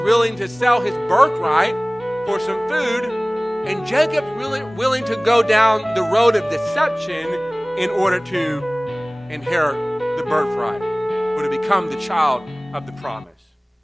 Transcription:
Already playing: muted trumpet B4
0.07 clean electric guitar B2 D4 F#4
0.61 clean electric guitar B3 D4, muted trumpet B4
0.89 clean electric guitar F#4, muted trumpet A4
1.19 clean electric guitar F#4
1.44 clean electric guitar F#3 F#4, muted trumpet A4
2.00 clean electric guitar F#4, muted trumpet B4
2.27 clean electric guitar F#3 E4 F#4, muted trumpet A4
2.71 muted trumpet B4
2.82 clean electric guitar A3 E4
3.10 clean electric guitar F#4, muted trumpet A4
3.36 clean electric guitar F#4
3.63 clean electric guitar C#3 F#4, muted trumpet G#4
3.79 muted trumpet F#4
3.92 muted trumpet A4
4.18 clean electric guitar F#4, muted trumpet G#4
4.46 clean electric guitar A2 E4
5.01 clean electric guitar C#4 E4, muted trumpet C#5
5.27 clean electric guitar G#4, muted trumpet E5
5.42 muted trumpet D5
5.56 clean electric guitar G#4, muted trumpet C#5
5.83 clean electric guitar A2 G#4, muted trumpet E5
6.39 clean electric guitar G#4, muted trumpet D5
6.66 clean electric guitar E3 D4 G#4
7.09 muted trumpet C#5
7.22 clean electric guitar D4, muted trumpet B4
7.51 clean electric guitar G#4, muted trumpet A4
7.65 muted trumpet B4
7.79 clean electric guitar G#4
8.04 clean electric guitar B2 G#4
8.32 clean electric guitar D3, muted trumpet C#5
8.59 clean electric guitar C#3, muted trumpet B4
8.87 clean electric guitar B2 D4 F#4
9.43 clean electric guitar B3 D4, muted trumpet B4
9.71 clean electric guitar F#4, muted trumpet A4
10.00 clean electric guitar F#4, muted trumpet B4
10.26 clean electric guitar F#3 F#4, muted trumpet G#4
10.81 clean electric guitar F#4, muted trumpet A4
11.10 clean electric guitar F#3 E4 F#4
11.64 clean electric guitar A3 E4
11.91 clean electric guitar F#4
12.19 clean electric guitar F#4
12.47 clean electric guitar C#3 F#4
13.02 clean electric guitar F#4

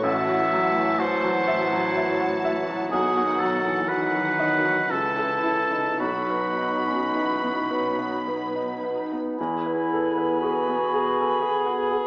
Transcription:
Already playing: cello section A2, viola section E3
0.03 grand piano A1, bassoon F#3, clarinet E4, viola section F#4, oboe E5, flute F#5, violin section A5
0.28 grand piano F#4
0.53 grand piano F#3
0.76 grand piano E3
0.99 bassoon F#3, clarinet E4, grand piano F#4, oboe C5, flute F#5
1.24 grand piano F#3
1.47 grand piano E5
1.72 grand piano F#3
1.96 grand piano E5
2.20 grand piano F#4
2.44 grand piano E5
2.69 grand piano F#3
2.91 grand piano B1, cello section B2, viola section D#3 F#4, bassoon F#3, clarinet D#4, oboe G#4, flute F#5, violin section F#5
3.17 grand piano F#4
3.39 grand piano F#3, oboe A4
3.67 grand piano E3
3.88 viola section D#3 F#4, cello section D#3, bassoon F#3, clarinet D#4, grand piano F#4, oboe B4, flute F#5, violin section F#5
4.15 grand piano F#3
4.39 grand piano D#5
4.65 grand piano F#3
4.90 grand piano C#2, cello section C#3, viola section E3 E4, bassoon E3, clarinet E4, oboe A4, violin section A5, flute A5
5.17 grand piano A4
5.43 grand piano E4
5.72 grand piano D#4
5.98 grand piano B1, cello section B2, viola section F#3 D#4, bassoon F#3, clarinet D#4, oboe F#4, flute B5, violin section B5
6.30 grand piano B4
6.58 grand piano D#4
6.88 grand piano C#4
7.14 bassoon E3, grand piano D#4
7.43 grand piano B3
7.71 bassoon F#3, grand piano B4
7.99 grand piano B3
8.28 bassoon B3, grand piano B4
8.55 grand piano D#4
8.83 clarinet D#4, grand piano B4
9.12 grand piano B3
9.37 grand piano E2, french horn section B3 G#4, bassoon B3, clarinet E4, oboe G#5, flute B5
9.66 grand piano B4
9.93 grand piano A4
10.18 grand piano B4
10.42 clarinet F#4, grand piano G#4
10.68 grand piano B3
10.94 grand piano G#4
11.21 grand piano A4
11.41 french horn section B3 G#4, grand piano G#4, clarinet G#4
11.66 grand piano F#4
11.91 grand piano G#4

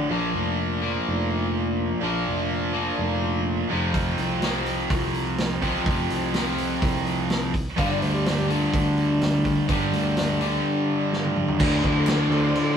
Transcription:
Already playing: distorted electric guitar D3
0.10 tine electric piano A#1, overdriven electric guitar A#2 F3 A#3
0.34 tine electric piano F1
0.82 overdriven electric guitar A#2 F3 A#3
1.06 tine electric piano F1
2.01 tine electric piano A#1, overdriven electric guitar A#2 F3 A#3
2.26 tine electric piano F1
2.73 overdriven electric guitar A#2 F3 A#3
2.98 tine electric piano F1
3.69 tine electric piano F1, overdriven electric guitar F2 C3 F3
3.94 kick, open hi-hat
4.18 tine electric piano C2, open hi-hat
4.41 overdriven electric guitar F2 C3 F3, snare, open hi-hat
4.66 open hi-hat
4.90 tine electric piano C2, kick, open hi-hat
5.14 open hi-hat
5.38 snare, open hi-hat
5.62 overdriven electric guitar F2 C3 F3, kick, open hi-hat
5.86 tine electric piano F1, kick, open hi-hat
6.10 tine electric piano C2, open hi-hat
6.33 overdriven electric guitar F2 C3 F3, snare, open hi-hat
6.58 open hi-hat
6.82 tine electric piano C2, kick, open hi-hat
7.07 open hi-hat
7.30 snare, open hi-hat
7.54 kick, open hi-hat
7.77 tine electric piano G1, overdriven electric guitar G2 D3 G3, electric slide guitar F5, kick, open hi-hat
7.91 electric slide guitar D5
8.02 tine electric piano D2, electric slide guitar C5, open hi-hat
8.14 electric slide guitar G4
8.26 electric slide guitar C5, snare, open hi-hat
8.39 electric slide guitar G4
8.48 overdriven electric guitar G2 D3 G3, electric slide guitar F4, open hi-hat
8.73 tine electric piano D2, electric slide guitar D4, kick, open hi-hat
8.97 open hi-hat
9.21 snare, open hi-hat
9.45 kick, open hi-hat
9.68 tine electric piano G1, overdriven electric guitar G2 D3 G3, kick, open hi-hat
9.92 tine electric piano D2, snare, open hi-hat
10.17 snare, open hi-hat
10.41 overdriven electric guitar G2 D3 G3, open hi-hat
11.13 snare
11.24 high tom
11.36 mid tom
11.48 floor tom
11.59 overdriven electric guitar D2 A2 D3, tine electric piano D2, string machine F4 A4 C5 D5, kick, crash
11.84 tine electric piano D2, kick, crash
12.07 snare, clap, crash
12.20 snare
12.31 tine electric piano D2, crash
12.55 crash

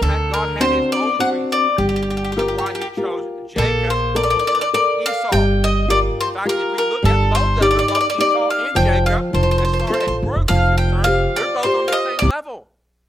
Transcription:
0.02 upright bass D2, nylon-string guitar D3, mandolin A4
0.34 mandolin A#4
0.60 nylon-string guitar C4 D4 F#4, mandolin C5
0.92 mandolin D5
1.19 nylon-string guitar C4 D4 F#4, mandolin F#5
1.52 mandolin D5
1.78 upright bass G1, nylon-string guitar G3, mandolin G4
1.89 mandolin G4
1.96 mandolin G4
2.03 mandolin G4
2.10 mandolin G4
2.17 mandolin G4
2.25 mandolin G4
2.32 mandolin G4
2.37 nylon-string guitar F4 G4 A#4, mandolin G4
2.48 mandolin G4
2.58 mandolin G4
2.66 mandolin G4
2.75 mandolin G4
2.82 mandolin G4
2.97 nylon-string guitar F4 G4 A#4
3.56 upright bass A#1, nylon-string guitar A#3, mandolin A4
3.90 mandolin C5
4.15 nylon-string guitar A4 A#4 D5, mandolin D5
4.23 mandolin D5
4.30 mandolin D5
4.39 mandolin D5
4.47 mandolin D5
4.55 mandolin D5
4.61 mandolin D5
4.73 nylon-string guitar A4 A#4 D5, mandolin D5
5.06 mandolin F5
5.32 upright bass G1, nylon-string guitar G3, mandolin G5
5.64 mandolin D#5
5.88 nylon-string guitar F4 G4 A#4, mandolin D5
6.21 mandolin C5
6.45 nylon-string guitar F4 G4 A#4, mandolin A#4
6.78 mandolin A#4
7.03 upright bass G1, nylon-string guitar G3, mandolin A4
7.35 mandolin C5
7.60 nylon-string guitar D#4 G4 D5, mandolin D5
7.71 mandolin D5
7.79 mandolin D5
7.88 mandolin D5
7.95 mandolin D5
8.01 mandolin D5
8.10 mandolin D5
8.18 nylon-string guitar D#4 G4 D5, mandolin D5
8.50 mandolin F5
8.75 upright bass F1, nylon-string guitar F3, mandolin G5
9.06 mandolin F5
9.33 upright bass F1, nylon-string guitar F3, mandolin C5
9.43 mandolin C5
9.51 mandolin C5
9.58 mandolin C5
9.65 mandolin C5
9.74 mandolin C5
9.79 mandolin C5
9.87 nylon-string guitar F4 A4 C5, mandolin C5
9.94 mandolin C5
10.00 mandolin C5
10.07 upright bass A1, mandolin C5
10.22 upright bass G1
10.36 upright bass F1
10.48 upright bass F1, nylon-string guitar F3, mandolin F5
10.78 mandolin G5
11.04 nylon-string guitar F4 G4 C5, mandolin F5
11.36 mandolin D5
11.63 nylon-string guitar F4 G4 C5, mandolin C5
11.88 mandolin F5
11.93 mandolin D#5
12.19 upright bass C2, nylon-string guitar C3, mandolin D5

